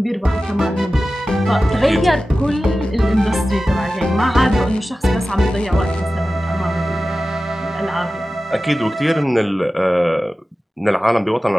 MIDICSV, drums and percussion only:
0, 0, Header, 1, 3, 480
1, 0, Start_track
1, 0, Key_signature, 1, "minor"
1, 0, Tempo, 342075
1, 349, Time_signature, 4, 2, 24, 8
1, 15845, End_track
2, 0, Start_track
2, 0, Title_t, "Two-headed folk drums"
2, 352, Note_on_c, 9, 36, 89
2, 493, Note_off_c, 9, 36, 0
2, 829, Note_on_c, 9, 37, 75
2, 970, Note_off_c, 9, 37, 0
2, 1311, Note_on_c, 9, 36, 77
2, 1452, Note_off_c, 9, 36, 0
2, 1786, Note_on_c, 9, 37, 91
2, 1927, Note_off_c, 9, 37, 0
2, 2268, Note_on_c, 9, 36, 90
2, 2408, Note_off_c, 9, 36, 0
2, 2745, Note_on_c, 9, 37, 81
2, 2885, Note_off_c, 9, 37, 0
2, 3228, Note_on_c, 9, 36, 76
2, 3369, Note_off_c, 9, 36, 0
2, 3704, Note_on_c, 9, 37, 85
2, 3709, Note_on_c, 9, 36, 78
2, 3845, Note_off_c, 9, 37, 0
2, 3849, Note_off_c, 9, 36, 0
2, 3942, Note_on_c, 9, 37, 70
2, 4082, Note_off_c, 9, 37, 0
2, 4189, Note_on_c, 9, 36, 85
2, 4329, Note_off_c, 9, 36, 0
2, 4664, Note_on_c, 9, 37, 85
2, 4805, Note_off_c, 9, 37, 0
2, 5148, Note_on_c, 9, 36, 69
2, 5288, Note_off_c, 9, 36, 0
2, 5627, Note_on_c, 9, 37, 92
2, 5767, Note_off_c, 9, 37, 0
2, 6111, Note_on_c, 9, 36, 95
2, 6251, Note_off_c, 9, 36, 0
2, 6350, Note_on_c, 9, 36, 89
2, 6491, Note_off_c, 9, 36, 0
2, 7071, Note_on_c, 9, 36, 93
2, 7211, Note_off_c, 9, 36, 0
2, 7551, Note_on_c, 9, 36, 111
2, 7692, Note_off_c, 9, 36, 0
2, 8032, Note_on_c, 9, 36, 110
2, 8173, Note_off_c, 9, 36, 0
2, 15845, End_track
3, 0, Start_track
3, 0, Title_t, "Drums"
3, 351, Note_on_c, 9, 74, 73
3, 354, Note_on_c, 9, 56, 116
3, 491, Note_off_c, 9, 74, 0
3, 495, Note_off_c, 9, 56, 0
3, 829, Note_on_c, 9, 63, 82
3, 830, Note_on_c, 9, 73, 65
3, 832, Note_on_c, 9, 56, 66
3, 969, Note_off_c, 9, 63, 0
3, 970, Note_off_c, 9, 73, 0
3, 972, Note_off_c, 9, 56, 0
3, 1070, Note_on_c, 9, 73, 64
3, 1210, Note_off_c, 9, 73, 0
3, 1308, Note_on_c, 9, 64, 84
3, 1310, Note_on_c, 9, 56, 92
3, 1312, Note_on_c, 9, 74, 61
3, 1448, Note_off_c, 9, 64, 0
3, 1450, Note_off_c, 9, 56, 0
3, 1452, Note_off_c, 9, 74, 0
3, 1784, Note_on_c, 9, 63, 74
3, 1789, Note_on_c, 9, 56, 73
3, 1789, Note_on_c, 9, 73, 78
3, 1924, Note_off_c, 9, 63, 0
3, 1929, Note_off_c, 9, 73, 0
3, 1930, Note_off_c, 9, 56, 0
3, 2028, Note_on_c, 9, 73, 62
3, 2168, Note_off_c, 9, 73, 0
3, 2267, Note_on_c, 9, 64, 70
3, 2271, Note_on_c, 9, 74, 65
3, 2273, Note_on_c, 9, 56, 110
3, 2407, Note_off_c, 9, 64, 0
3, 2411, Note_off_c, 9, 74, 0
3, 2413, Note_off_c, 9, 56, 0
3, 2743, Note_on_c, 9, 63, 84
3, 2749, Note_on_c, 9, 56, 65
3, 2750, Note_on_c, 9, 73, 66
3, 2883, Note_off_c, 9, 63, 0
3, 2889, Note_off_c, 9, 56, 0
3, 2891, Note_off_c, 9, 73, 0
3, 2988, Note_on_c, 9, 73, 68
3, 3128, Note_off_c, 9, 73, 0
3, 3229, Note_on_c, 9, 56, 89
3, 3229, Note_on_c, 9, 74, 66
3, 3230, Note_on_c, 9, 64, 87
3, 3369, Note_off_c, 9, 56, 0
3, 3369, Note_off_c, 9, 74, 0
3, 3370, Note_off_c, 9, 64, 0
3, 3478, Note_on_c, 9, 63, 71
3, 3619, Note_off_c, 9, 63, 0
3, 3712, Note_on_c, 9, 56, 67
3, 3712, Note_on_c, 9, 66, 70
3, 3714, Note_on_c, 9, 63, 81
3, 3714, Note_on_c, 9, 73, 70
3, 3852, Note_off_c, 9, 56, 0
3, 3852, Note_off_c, 9, 66, 0
3, 3854, Note_off_c, 9, 63, 0
3, 3854, Note_off_c, 9, 73, 0
3, 3954, Note_on_c, 9, 73, 68
3, 4095, Note_off_c, 9, 73, 0
3, 4190, Note_on_c, 9, 56, 110
3, 4194, Note_on_c, 9, 74, 69
3, 4331, Note_off_c, 9, 56, 0
3, 4334, Note_off_c, 9, 74, 0
3, 4671, Note_on_c, 9, 73, 64
3, 4672, Note_on_c, 9, 56, 69
3, 4677, Note_on_c, 9, 63, 83
3, 4812, Note_off_c, 9, 56, 0
3, 4812, Note_off_c, 9, 73, 0
3, 4817, Note_off_c, 9, 63, 0
3, 4911, Note_on_c, 9, 73, 65
3, 5051, Note_off_c, 9, 73, 0
3, 5147, Note_on_c, 9, 56, 89
3, 5153, Note_on_c, 9, 64, 82
3, 5159, Note_on_c, 9, 74, 60
3, 5287, Note_off_c, 9, 56, 0
3, 5293, Note_off_c, 9, 64, 0
3, 5300, Note_off_c, 9, 74, 0
3, 5632, Note_on_c, 9, 56, 73
3, 5632, Note_on_c, 9, 66, 73
3, 5633, Note_on_c, 9, 63, 73
3, 5635, Note_on_c, 9, 73, 82
3, 5772, Note_off_c, 9, 56, 0
3, 5772, Note_off_c, 9, 66, 0
3, 5773, Note_off_c, 9, 63, 0
3, 5775, Note_off_c, 9, 73, 0
3, 5868, Note_on_c, 9, 73, 68
3, 6008, Note_off_c, 9, 73, 0
3, 6103, Note_on_c, 9, 65, 105
3, 6105, Note_on_c, 9, 74, 98
3, 6111, Note_on_c, 9, 63, 101
3, 6244, Note_off_c, 9, 65, 0
3, 6245, Note_off_c, 9, 74, 0
3, 6251, Note_off_c, 9, 63, 0
3, 6347, Note_on_c, 9, 65, 99
3, 6349, Note_on_c, 9, 74, 89
3, 6355, Note_on_c, 9, 63, 106
3, 6488, Note_off_c, 9, 65, 0
3, 6489, Note_off_c, 9, 74, 0
3, 6495, Note_off_c, 9, 63, 0
3, 7068, Note_on_c, 9, 65, 107
3, 7072, Note_on_c, 9, 63, 94
3, 7075, Note_on_c, 9, 74, 94
3, 7209, Note_off_c, 9, 65, 0
3, 7212, Note_off_c, 9, 63, 0
3, 7216, Note_off_c, 9, 74, 0
3, 7552, Note_on_c, 9, 65, 100
3, 7553, Note_on_c, 9, 63, 98
3, 7557, Note_on_c, 9, 74, 106
3, 7692, Note_off_c, 9, 65, 0
3, 7694, Note_off_c, 9, 63, 0
3, 7698, Note_off_c, 9, 74, 0
3, 8032, Note_on_c, 9, 64, 86
3, 8034, Note_on_c, 9, 74, 104
3, 8035, Note_on_c, 9, 66, 108
3, 8172, Note_off_c, 9, 64, 0
3, 8175, Note_off_c, 9, 66, 0
3, 8175, Note_off_c, 9, 74, 0
3, 15845, End_track
0, 0, End_of_file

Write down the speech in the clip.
بيربحوا كمان منها. فتغير كل ال industry تبع ال game ما عادوا إنه شخص بس عم بيضيع وقت مثلا أمام ال- الألعاب يعني. أكيد وكثير من ال- آه، من العالم بوطننا